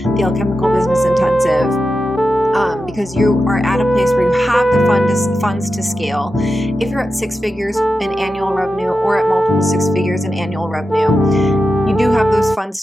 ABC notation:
X:1
M:4/4
L:1/8
Q:"Swing" 1/4=76
K:C
V:1 name="Flugelhorn"
z A c2 G A2 z | z B2 B3 z2 | z3 A G2 A2- | A z2 A G2 A2 |]
V:2 name="Grand piano"
[C,,C,A,DE]4 [C,G,CD]4 | [C,,C,A,DE]4 [G,,D,A,B,F]4 | [C,,C,A,DE]8 | [G,,D,_B,FA]4 [C,,G,,D,B,EA]4 |]